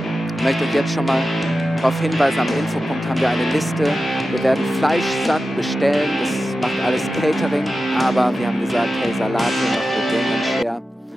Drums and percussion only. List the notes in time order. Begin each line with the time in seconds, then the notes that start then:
0.39 kick, china
0.73 kick
1.08 kick, china
1.43 kick
1.60 kick
1.78 china
2.12 kick
2.48 snare, china
3.17 kick, china
3.51 kick
3.85 kick, china
4.20 kick
4.38 kick
4.55 china
4.90 kick
5.25 snare, china
5.93 kick, china
6.28 kick
6.63 kick, china
6.97 kick
7.14 kick
7.33 china
7.66 kick
8.00 snare, china
8.70 kick, china
9.05 kick
9.39 kick, crash
9.74 kick
10.10 crash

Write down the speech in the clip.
Ich möchte euch jetzt schon mal darauf hinweisen, am Infopunkt haben wir eine Liste. Wir werden Fleisch satt bestellen, das macht alles Catering, aber wir haben gesagt, hey, Salate machen wir Bring and Share.